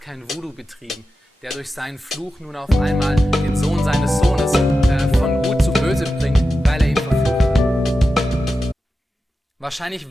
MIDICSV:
0, 0, Header, 1, 5, 480
1, 0, Start_track
1, 0, Key_signature, 1, "major"
1, 0, Tempo, 605449
1, 232, Time_signature, 4, 2, 24, 8
1, 6916, End_track
2, 0, Start_track
2, 0, Title_t, "Tine electric piano"
2, 0, Program_c, 0, 4
2, 2131, Note_on_c, 0, 55, 62
2, 2146, Note_on_c, 0, 62, 60
2, 2159, Note_on_c, 0, 71, 59
2, 2174, Note_on_c, 0, 78, 75
2, 2283, Control_c, 0, 64, 127
2, 2862, Note_off_c, 0, 71, 0
2, 2869, Note_off_c, 0, 78, 0
2, 2993, Note_on_c, 0, 83, 55
2, 2997, Note_on_c, 0, 74, 47
2, 3107, Note_off_c, 0, 83, 0
2, 3109, Note_off_c, 0, 74, 0
2, 3114, Note_on_c, 0, 81, 61
2, 3227, Note_off_c, 0, 81, 0
2, 3233, Note_on_c, 0, 79, 55
2, 3236, Note_on_c, 0, 71, 52
2, 3347, Note_off_c, 0, 79, 0
2, 3349, Note_off_c, 0, 71, 0
2, 3353, Note_on_c, 0, 78, 57
2, 3359, Note_on_c, 0, 69, 47
2, 3467, Note_off_c, 0, 78, 0
2, 3470, Note_off_c, 0, 69, 0
2, 3475, Note_on_c, 0, 74, 59
2, 3479, Note_on_c, 0, 66, 51
2, 3553, Note_off_c, 0, 55, 0
2, 3560, Note_off_c, 0, 62, 0
2, 3584, Note_on_c, 0, 49, 68
2, 3590, Note_on_c, 0, 61, 65
2, 3597, Note_on_c, 0, 72, 64
2, 3602, Control_c, 0, 64, 0
2, 3604, Note_on_c, 0, 77, 72
2, 3702, Note_off_c, 0, 74, 0
2, 3704, Note_off_c, 0, 66, 0
2, 3754, Control_c, 0, 64, 127
2, 4054, Note_on_c, 0, 48, 73
2, 4066, Note_on_c, 0, 60, 65
2, 4068, Note_off_c, 0, 49, 0
2, 4071, Note_off_c, 0, 61, 0
2, 4074, Note_off_c, 0, 72, 0
2, 4078, Note_off_c, 0, 77, 0
2, 4079, Note_on_c, 0, 71, 63
2, 4084, Control_c, 0, 64, 0
2, 4095, Note_on_c, 0, 74, 60
2, 4135, Note_off_c, 0, 74, 0
2, 4147, Note_on_c, 0, 76, 71
2, 4238, Control_c, 0, 64, 127
2, 5485, Note_off_c, 0, 71, 0
2, 5520, Note_off_c, 0, 76, 0
2, 5632, Note_on_c, 0, 76, 60
2, 5636, Note_on_c, 0, 67, 53
2, 5745, Note_off_c, 0, 76, 0
2, 5747, Note_off_c, 0, 67, 0
2, 5754, Note_on_c, 0, 79, 60
2, 5760, Note_on_c, 0, 71, 46
2, 5866, Note_off_c, 0, 79, 0
2, 5869, Note_off_c, 0, 71, 0
2, 5872, Note_on_c, 0, 76, 59
2, 5877, Note_on_c, 0, 67, 47
2, 5949, Note_off_c, 0, 48, 0
2, 5955, Note_off_c, 0, 60, 0
2, 5970, Note_on_c, 0, 47, 66
2, 5985, Note_on_c, 0, 59, 59
2, 6000, Note_on_c, 0, 69, 64
2, 6001, Control_c, 0, 64, 0
2, 6013, Note_on_c, 0, 74, 77
2, 6099, Note_off_c, 0, 76, 0
2, 6101, Note_off_c, 0, 67, 0
2, 6127, Control_c, 0, 64, 127
2, 6916, Note_off_c, 0, 47, 0
2, 6916, Note_off_c, 0, 59, 0
2, 6916, Note_off_c, 0, 69, 0
2, 6916, Note_off_c, 0, 74, 0
2, 6916, End_track
3, 0, Start_track
3, 0, Title_t, "Fingered electric bass"
3, 0, Program_c, 1, 33
3, 2153, Note_on_c, 1, 31, 103
3, 3081, Note_off_c, 1, 31, 0
3, 3114, Note_on_c, 1, 35, 76
3, 3301, Note_off_c, 1, 35, 0
3, 3354, Note_on_c, 1, 35, 80
3, 3448, Note_off_c, 1, 35, 0
3, 3598, Note_on_c, 1, 37, 85
3, 3783, Note_off_c, 1, 37, 0
3, 3833, Note_on_c, 1, 31, 77
3, 4020, Note_off_c, 1, 31, 0
3, 4073, Note_on_c, 1, 36, 87
3, 4260, Note_off_c, 1, 36, 0
3, 4438, Note_on_c, 1, 35, 82
3, 4529, Note_off_c, 1, 35, 0
3, 4552, Note_on_c, 1, 36, 78
3, 4740, Note_off_c, 1, 36, 0
3, 4912, Note_on_c, 1, 36, 86
3, 5006, Note_off_c, 1, 36, 0
3, 5037, Note_on_c, 1, 40, 72
3, 5222, Note_off_c, 1, 40, 0
3, 5396, Note_on_c, 1, 38, 67
3, 5488, Note_off_c, 1, 38, 0
3, 5637, Note_on_c, 1, 36, 81
3, 5728, Note_off_c, 1, 36, 0
3, 5869, Note_on_c, 1, 30, 75
3, 5963, Note_off_c, 1, 30, 0
3, 5992, Note_on_c, 1, 35, 88
3, 6916, Note_off_c, 1, 35, 0
3, 6916, End_track
4, 0, Start_track
4, 0, Title_t, "Muted fingered electric bass strokes"
4, 5518, Note_on_c, 9, 29, 41
4, 5597, Note_off_c, 9, 29, 0
4, 6916, End_track
5, 0, Start_track
5, 0, Title_t, "Drums"
5, 234, Note_on_c, 9, 42, 55
5, 313, Note_off_c, 9, 42, 0
5, 713, Note_on_c, 9, 42, 54
5, 792, Note_off_c, 9, 42, 0
5, 1194, Note_on_c, 9, 42, 49
5, 1273, Note_off_c, 9, 42, 0
5, 1673, Note_on_c, 9, 42, 51
5, 1752, Note_off_c, 9, 42, 0
5, 2153, Note_on_c, 9, 36, 104
5, 2155, Note_on_c, 9, 42, 65
5, 2155, Note_on_c, 9, 62, 30
5, 2155, Note_on_c, 9, 64, 64
5, 2232, Note_off_c, 9, 36, 0
5, 2234, Note_off_c, 9, 62, 0
5, 2234, Note_off_c, 9, 64, 0
5, 2235, Note_off_c, 9, 42, 0
5, 2276, Note_on_c, 9, 42, 33
5, 2356, Note_off_c, 9, 42, 0
5, 2392, Note_on_c, 9, 42, 74
5, 2471, Note_off_c, 9, 42, 0
5, 2513, Note_on_c, 9, 63, 59
5, 2517, Note_on_c, 9, 36, 75
5, 2518, Note_on_c, 9, 42, 45
5, 2592, Note_off_c, 9, 63, 0
5, 2597, Note_off_c, 9, 36, 0
5, 2597, Note_off_c, 9, 42, 0
5, 2640, Note_on_c, 9, 42, 83
5, 2642, Note_on_c, 9, 37, 92
5, 2719, Note_off_c, 9, 42, 0
5, 2722, Note_off_c, 9, 37, 0
5, 2759, Note_on_c, 9, 63, 58
5, 2839, Note_off_c, 9, 63, 0
5, 2878, Note_on_c, 9, 42, 59
5, 2958, Note_off_c, 9, 42, 0
5, 2997, Note_on_c, 9, 42, 45
5, 3076, Note_off_c, 9, 42, 0
5, 3116, Note_on_c, 9, 42, 75
5, 3118, Note_on_c, 9, 62, 28
5, 3118, Note_on_c, 9, 63, 44
5, 3196, Note_off_c, 9, 42, 0
5, 3197, Note_off_c, 9, 62, 0
5, 3197, Note_off_c, 9, 63, 0
5, 3354, Note_on_c, 9, 36, 70
5, 3355, Note_on_c, 9, 62, 23
5, 3357, Note_on_c, 9, 42, 59
5, 3434, Note_off_c, 9, 36, 0
5, 3434, Note_off_c, 9, 62, 0
5, 3437, Note_off_c, 9, 42, 0
5, 3470, Note_on_c, 9, 42, 50
5, 3476, Note_on_c, 9, 63, 75
5, 3550, Note_off_c, 9, 42, 0
5, 3555, Note_off_c, 9, 63, 0
5, 3594, Note_on_c, 9, 42, 55
5, 3604, Note_on_c, 9, 37, 85
5, 3604, Note_on_c, 9, 62, 33
5, 3673, Note_off_c, 9, 42, 0
5, 3683, Note_off_c, 9, 37, 0
5, 3683, Note_off_c, 9, 62, 0
5, 3723, Note_on_c, 9, 63, 67
5, 3802, Note_off_c, 9, 63, 0
5, 3829, Note_on_c, 9, 42, 64
5, 3833, Note_on_c, 9, 36, 82
5, 3836, Note_on_c, 9, 62, 30
5, 3836, Note_on_c, 9, 64, 58
5, 3909, Note_off_c, 9, 42, 0
5, 3912, Note_off_c, 9, 36, 0
5, 3915, Note_off_c, 9, 62, 0
5, 3915, Note_off_c, 9, 64, 0
5, 3955, Note_on_c, 9, 42, 46
5, 3962, Note_on_c, 9, 37, 31
5, 4035, Note_off_c, 9, 42, 0
5, 4042, Note_off_c, 9, 37, 0
5, 4073, Note_on_c, 9, 36, 105
5, 4074, Note_on_c, 9, 42, 61
5, 4080, Note_on_c, 9, 62, 30
5, 4080, Note_on_c, 9, 64, 62
5, 4153, Note_off_c, 9, 36, 0
5, 4154, Note_off_c, 9, 42, 0
5, 4159, Note_off_c, 9, 62, 0
5, 4159, Note_off_c, 9, 64, 0
5, 4311, Note_on_c, 9, 42, 76
5, 4391, Note_off_c, 9, 42, 0
5, 4436, Note_on_c, 9, 42, 46
5, 4437, Note_on_c, 9, 36, 84
5, 4437, Note_on_c, 9, 63, 68
5, 4515, Note_off_c, 9, 42, 0
5, 4516, Note_off_c, 9, 63, 0
5, 4517, Note_off_c, 9, 36, 0
5, 4559, Note_on_c, 9, 42, 82
5, 4562, Note_on_c, 9, 37, 102
5, 4639, Note_off_c, 9, 42, 0
5, 4641, Note_off_c, 9, 37, 0
5, 4684, Note_on_c, 9, 63, 61
5, 4764, Note_off_c, 9, 63, 0
5, 4800, Note_on_c, 9, 42, 61
5, 4805, Note_on_c, 9, 37, 35
5, 4808, Note_on_c, 9, 62, 28
5, 4879, Note_off_c, 9, 42, 0
5, 4884, Note_off_c, 9, 37, 0
5, 4887, Note_off_c, 9, 62, 0
5, 4917, Note_on_c, 9, 42, 46
5, 4997, Note_off_c, 9, 42, 0
5, 5035, Note_on_c, 9, 36, 83
5, 5038, Note_on_c, 9, 63, 43
5, 5040, Note_on_c, 9, 42, 75
5, 5115, Note_off_c, 9, 36, 0
5, 5117, Note_off_c, 9, 63, 0
5, 5119, Note_off_c, 9, 42, 0
5, 5157, Note_on_c, 9, 42, 30
5, 5237, Note_off_c, 9, 42, 0
5, 5274, Note_on_c, 9, 36, 81
5, 5275, Note_on_c, 9, 62, 22
5, 5279, Note_on_c, 9, 42, 54
5, 5354, Note_off_c, 9, 36, 0
5, 5354, Note_off_c, 9, 62, 0
5, 5359, Note_off_c, 9, 42, 0
5, 5387, Note_on_c, 9, 42, 52
5, 5394, Note_on_c, 9, 63, 67
5, 5397, Note_on_c, 9, 36, 83
5, 5467, Note_off_c, 9, 42, 0
5, 5473, Note_off_c, 9, 63, 0
5, 5476, Note_off_c, 9, 36, 0
5, 5514, Note_on_c, 9, 42, 53
5, 5522, Note_on_c, 9, 62, 28
5, 5524, Note_on_c, 9, 37, 90
5, 5593, Note_off_c, 9, 42, 0
5, 5601, Note_off_c, 9, 62, 0
5, 5603, Note_off_c, 9, 37, 0
5, 5641, Note_on_c, 9, 63, 73
5, 5720, Note_off_c, 9, 63, 0
5, 5750, Note_on_c, 9, 42, 70
5, 5752, Note_on_c, 9, 62, 28
5, 5752, Note_on_c, 9, 64, 68
5, 5829, Note_off_c, 9, 42, 0
5, 5832, Note_off_c, 9, 62, 0
5, 5832, Note_off_c, 9, 64, 0
5, 5868, Note_on_c, 9, 36, 86
5, 5872, Note_on_c, 9, 42, 48
5, 5879, Note_on_c, 9, 37, 32
5, 5948, Note_off_c, 9, 36, 0
5, 5951, Note_off_c, 9, 42, 0
5, 5958, Note_off_c, 9, 37, 0
5, 5989, Note_on_c, 9, 42, 69
5, 5991, Note_on_c, 9, 36, 111
5, 5996, Note_on_c, 9, 62, 28
5, 5996, Note_on_c, 9, 64, 62
5, 6068, Note_off_c, 9, 42, 0
5, 6071, Note_off_c, 9, 36, 0
5, 6076, Note_off_c, 9, 62, 0
5, 6076, Note_off_c, 9, 64, 0
5, 6228, Note_on_c, 9, 42, 79
5, 6241, Note_on_c, 9, 62, 26
5, 6307, Note_off_c, 9, 42, 0
5, 6321, Note_off_c, 9, 62, 0
5, 6352, Note_on_c, 9, 42, 48
5, 6355, Note_on_c, 9, 36, 86
5, 6356, Note_on_c, 9, 63, 68
5, 6431, Note_off_c, 9, 42, 0
5, 6434, Note_off_c, 9, 36, 0
5, 6435, Note_off_c, 9, 63, 0
5, 6472, Note_on_c, 9, 42, 88
5, 6475, Note_on_c, 9, 37, 100
5, 6480, Note_on_c, 9, 62, 29
5, 6552, Note_off_c, 9, 42, 0
5, 6554, Note_off_c, 9, 37, 0
5, 6559, Note_off_c, 9, 62, 0
5, 6588, Note_on_c, 9, 42, 32
5, 6601, Note_on_c, 9, 63, 64
5, 6668, Note_off_c, 9, 42, 0
5, 6680, Note_off_c, 9, 63, 0
5, 6716, Note_on_c, 9, 42, 60
5, 6720, Note_on_c, 9, 37, 33
5, 6725, Note_on_c, 9, 62, 30
5, 6795, Note_off_c, 9, 42, 0
5, 6800, Note_off_c, 9, 37, 0
5, 6805, Note_off_c, 9, 62, 0
5, 6832, Note_on_c, 9, 42, 49
5, 6912, Note_off_c, 9, 42, 0
5, 6916, End_track
0, 0, End_of_file